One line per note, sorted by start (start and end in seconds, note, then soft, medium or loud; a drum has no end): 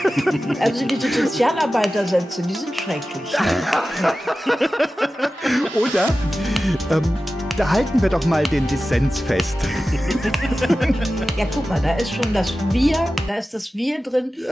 0.00 0.63 A#2 medium
0.00 4.16 D3 medium
0.00 0.63 F3 medium
0.00 0.63 A#3 medium
0.00 2.27 A#3 medium
0.00 0.33 F4 loud
0.00 0.40 F4 loud
0.00 0.33 F5 medium
0.00 riser medium
0.07 0.16 D3 medium
0.07 shaker medium
0.19 0.24 G3 medium
0.19 closed hi-hat medium
0.30 0.42 G3 medium
0.30 shaker medium
0.42 0.47 A#3 medium
0.42 2.29 E4 medium
0.42 2.33 G4 loud
0.42 2.32 G5 loud
0.42 shaker medium
0.54 0.63 D4 medium
0.54 shaker medium
0.66 2.30 A#2 medium
0.66 2.30 F3 medium
0.66 0.75 A#3 medium
0.66 2.30 A#3 medium
0.66 closed hi-hat loud
0.78 0.89 A3 medium
0.78 shaker medium
0.89 0.95 G3 medium
0.89 finger snap loud
0.89 shaker medium
1.01 1.12 G3 medium
1.01 shaker medium
1.13 1.18 E4 loud
1.13 closed hi-hat medium
1.25 1.34 D4 loud
1.25 shaker medium
1.37 1.46 G3 loud
1.37 shaker medium
1.49 1.57 D3 medium
1.49 shaker medium
1.60 1.66 G3 medium
1.60 closed hi-hat loud
1.72 1.83 G3 medium
1.72 shaker medium
1.84 1.89 A#3 medium
1.84 finger snap loud
1.84 shaker medium
1.96 2.05 D4 medium
1.96 shaker medium
2.07 2.16 A#3 medium
2.07 closed hi-hat medium
2.19 2.31 A3 medium
2.19 shaker medium
2.31 4.18 F3 loud
2.31 2.36 G3 medium
2.31 4.18 A3 medium
2.31 3.27 F4 loud
2.31 3.27 F5 loud
2.31 shaker medium
2.43 2.54 G3 medium
2.43 shaker medium
2.55 4.20 D3 medium
2.55 4.20 A3 medium
2.55 4.20 D4 medium
2.55 2.60 E4 loud
2.55 closed hi-hat loud
2.67 2.75 D4 loud
2.67 shaker medium
2.78 2.87 G3 loud
2.78 finger snap loud
2.78 shaker medium
2.90 2.99 D3 medium
2.90 shaker medium
3.02 3.07 G3 medium
3.02 closed hi-hat medium
3.14 3.25 G3 medium
3.14 shaker medium
3.25 3.31 A3 medium
3.25 4.20 E4 loud
3.25 4.20 E5 loud
3.25 shaker medium
3.37 3.46 D4 medium
3.37 shaker medium
3.49 3.58 A3 medium
3.49 closed hi-hat loud
3.61 3.72 A3 medium
3.61 shaker medium
3.73 3.78 G3 medium
3.73 finger snap loud
3.73 shaker medium
3.85 3.96 G3 medium
3.85 shaker medium
3.96 4.02 E4 loud
3.96 closed hi-hat medium
4.08 4.17 D4 loud
4.08 shaker medium
4.20 4.29 G3 loud
4.32 4.41 D3 medium
4.43 4.49 G3 medium
4.55 4.67 G3 medium
4.67 4.73 A3 medium
4.79 4.88 D4 medium
4.91 5.00 A3 medium
5.03 5.14 A3 medium
5.14 5.20 G3 medium
5.14 reverse cymbal medium
5.26 5.38 G3 medium
5.38 5.43 E4 loud
5.50 5.59 D4 loud
5.62 5.71 G3 loud
5.74 5.82 D3 medium
5.85 5.91 G3 medium
5.85 snare medium
5.97 6.08 G3 medium
5.97 snare medium
6.09 6.41 G1 loud
6.09 6.20 G3 medium
6.09 6.94 D4 loud
6.09 6.20 G4 medium
6.09 9.83 G4 medium
6.09 6.94 D5 loud
6.09 7.96 D5 medium
6.09 9.83 A#5 loud
6.09 kick loud
6.09 tambourine medium
6.09 impact medium
6.09 shaker medium
6.21 6.31 G3 loud
6.21 6.31 G4 medium
6.33 6.42 G3 medium
6.33 8.19 G3 medium
6.33 8.19 D4 medium
6.33 6.42 G4 medium
6.33 8.19 G4 medium
6.33 closed hi-hat loud
6.33 open hi-hat medium
6.33 shaker medium
6.44 6.77 G1 medium
6.44 6.53 G4 medium
6.44 6.53 G5 medium
6.44 snare soft
6.44 shaker medium
6.56 6.68 F3 medium
6.56 6.68 F4 medium
6.56 finger snap loud
6.56 kick loud
6.56 snare loud
6.56 tambourine medium
6.56 shaker medium
6.68 6.79 A#4 medium
6.68 6.79 A#5 medium
6.80 6.90 D2 loud
6.80 6.85 D4 medium
6.80 6.85 D5 medium
6.80 closed hi-hat medium
6.80 tambourine medium
6.80 shaker medium
6.92 7.01 G3 medium
6.92 7.01 G4 medium
6.92 closed hi-hat soft
6.92 shaker medium
7.04 7.13 D4 loud
7.04 7.99 F4 loud
7.04 7.13 D5 medium
7.04 7.99 F5 loud
7.04 kick loud
7.04 tambourine medium
7.04 shaker medium
7.15 7.48 G1 medium
7.15 7.21 D4 medium
7.15 7.21 D5 medium
7.15 snare soft
7.27 7.38 G3 medium
7.27 7.38 G4 medium
7.27 closed hi-hat loud
7.27 tambourine medium
7.27 shaker medium
7.39 7.50 G3 medium
7.39 7.50 G4 medium
7.39 shaker medium
7.51 7.70 F1 medium
7.51 7.61 G3 medium
7.51 7.62 G4 medium
7.51 finger snap loud
7.51 kick loud
7.51 snare loud
7.51 tambourine medium
7.51 shaker medium
7.63 7.73 G3 loud
7.63 7.73 G4 medium
7.74 7.94 F1 medium
7.74 7.83 G3 medium
7.74 7.83 G4 medium
7.74 snare soft
7.74 closed hi-hat medium
7.74 tambourine medium
7.74 shaker medium
7.86 7.95 G4 medium
7.86 7.95 G5 medium
7.86 closed hi-hat soft
7.86 shaker medium
7.98 8.08 G2 medium
7.98 8.09 F3 medium
7.98 8.09 F4 medium
7.98 9.78 G4 loud
7.98 13.29 C5 medium
7.98 9.78 G5 loud
7.98 kick loud
7.98 tambourine medium
7.98 shaker medium
8.09 8.21 A#4 medium
8.09 8.21 A#5 medium
8.09 snare soft
8.22 9.86 G3 medium
8.22 9.86 D4 medium
8.22 8.27 D4 medium
8.22 9.86 G4 medium
8.22 8.27 D5 medium
8.22 closed hi-hat loud
8.22 tambourine medium
8.22 shaker medium
8.34 8.66 G2 medium
8.34 8.42 G3 medium
8.34 8.42 G4 medium
8.34 snare soft
8.34 shaker medium
8.45 8.54 D4 loud
8.45 8.54 D5 medium
8.45 finger snap loud
8.45 kick loud
8.45 snare loud
8.45 tambourine medium
8.45 shaker medium
8.57 8.62 D4 medium
8.57 8.62 D5 medium
8.68 9.01 D2 loud
8.68 8.80 G3 medium
8.68 8.80 G4 medium
8.68 closed hi-hat loud
8.68 tambourine medium
8.68 shaker medium
8.81 8.91 G3 medium
8.81 8.91 G4 medium
8.81 closed hi-hat soft
8.81 shaker medium
8.92 9.03 G3 medium
8.92 9.03 G4 medium
8.92 kick loud
8.92 tambourine loud
8.92 shaker medium
9.04 9.37 D2 medium
9.04 9.15 G3 loud
9.04 9.15 G4 medium
9.16 9.25 G3 medium
9.16 9.25 G4 medium
9.16 closed hi-hat loud
9.16 tambourine medium
9.16 shaker medium
9.28 9.37 G4 medium
9.28 9.37 G5 medium
9.28 shaker medium
9.40 9.59 G1 loud
9.40 9.51 F3 medium
9.40 9.51 F4 medium
9.40 finger snap loud
9.40 kick loud
9.40 snare loud
9.40 tambourine medium
9.40 shaker medium
9.52 9.63 A#4 medium
9.52 9.63 A#5 medium
9.63 9.83 G1 medium
9.63 9.69 D4 medium
9.63 9.69 D5 medium
9.63 closed hi-hat loud
9.63 tambourine medium
9.63 shaker medium
9.75 9.84 G3 medium
9.75 9.84 G4 medium
9.75 snare medium
9.75 shaker medium
9.87 10.19 A1 loud
9.87 10.83 C4 loud
9.87 9.96 D4 loud
9.87 13.29 E4 medium
9.87 10.83 C5 loud
9.87 9.96 D5 medium
9.87 13.29 A5 loud
9.87 kick loud
9.87 tambourine medium
9.87 shaker medium
9.99 10.04 D4 medium
9.99 10.04 D5 medium
10.11 11.97 A2 medium
10.11 11.97 E3 medium
10.11 10.21 G3 medium
10.11 11.97 A3 medium
10.11 10.21 G4 medium
10.11 closed hi-hat loud
10.11 open hi-hat medium
10.11 shaker medium
10.22 10.55 A1 medium
10.22 10.33 G3 medium
10.22 10.33 G4 medium
10.22 snare soft
10.22 shaker medium
10.34 10.45 G3 medium
10.34 10.45 G4 medium
10.34 finger snap loud
10.34 kick loud
10.34 snare loud
10.34 tambourine medium
10.34 shaker medium
10.46 10.57 G3 loud
10.46 10.57 G4 medium
10.58 10.68 E2 loud
10.58 10.67 G3 medium
10.58 10.67 G4 medium
10.58 closed hi-hat loud
10.58 tambourine medium
10.58 shaker medium
10.70 10.79 G4 medium
10.70 10.79 G5 medium
10.70 closed hi-hat soft
10.70 shaker medium
10.81 10.93 E3 medium
10.81 11.77 A3 loud
10.81 10.93 E4 medium
10.81 11.77 A4 loud
10.81 kick loud
10.81 tambourine medium
10.81 shaker medium
10.93 11.25 A1 medium
10.93 11.04 A4 medium
10.93 11.04 A5 medium
10.93 snare soft
11.05 11.10 D4 medium
11.05 11.10 D5 medium
11.05 closed hi-hat loud
11.05 tambourine medium
11.05 shaker medium
11.17 11.26 G3 medium
11.17 11.26 G4 medium
11.17 shaker medium
11.29 11.48 G1 medium
11.29 11.38 D4 loud
11.29 11.38 D5 medium
11.29 finger snap loud
11.29 kick loud
11.29 snare loud
11.29 tambourine medium
11.29 shaker medium
11.41 11.46 D4 medium
11.41 11.46 D5 medium
11.52 11.72 G1 medium
11.52 11.63 G3 medium
11.52 11.63 G4 medium
11.52 snare soft
11.52 closed hi-hat medium
11.52 tambourine medium
11.52 shaker medium
11.64 11.75 G3 medium
11.64 11.75 G4 medium
11.64 closed hi-hat soft
11.64 shaker medium
11.76 11.86 A2 medium
11.76 11.87 G3 medium
11.76 13.29 G3 loud
11.76 11.87 G4 medium
11.76 13.29 G4 loud
11.76 kick loud
11.76 tambourine medium
11.76 shaker medium
11.88 11.98 G3 loud
11.88 11.98 G4 medium
11.88 snare soft
12.00 12.09 G3 medium
12.00 12.09 G4 medium
12.00 closed hi-hat loud
12.00 tambourine medium
12.00 shaker medium
12.12 12.44 A2 medium
12.12 12.20 G4 medium
12.12 12.20 G5 medium
12.12 snare soft
12.12 shaker medium
12.22 12.35 E3 medium
12.22 12.35 E4 medium
12.22 finger snap loud
12.22 kick loud
12.22 snare loud
12.22 tambourine medium
12.22 shaker medium
12.35 12.46 A4 medium
12.35 12.46 A5 medium
12.47 12.79 E2 loud
12.47 12.52 D4 medium
12.47 12.52 D5 medium
12.47 closed hi-hat loud
12.47 tambourine medium
12.47 shaker medium
12.59 12.68 G3 medium
12.59 12.68 G4 medium
12.59 closed hi-hat soft
12.59 shaker medium
12.70 12.79 D4 loud
12.70 12.79 D5 medium
12.70 kick loud
12.70 tambourine medium
12.70 shaker medium
12.82 13.14 E2 medium
12.82 12.88 D4 medium
12.82 12.88 D5 medium
12.93 13.05 G3 medium
12.93 13.05 G4 medium
12.93 closed hi-hat loud
12.93 tambourine medium
12.93 shaker medium
13.06 13.17 G3 medium
13.06 13.16 G4 medium
13.06 shaker medium
13.17 13.29 A1 medium
13.17 13.29 G3 medium
13.17 13.29 G4 medium
13.17 finger snap loud
13.17 kick loud
13.17 snare loud
13.17 tambourine medium
13.17 shaker medium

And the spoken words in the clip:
Also diese Sozialarbeitersätze, die sind schrecklich. Oder ähm, da halten wir doch mal den Dissens fest. Ja, guck mal, da ist schon das Wir, da ist das Wir drin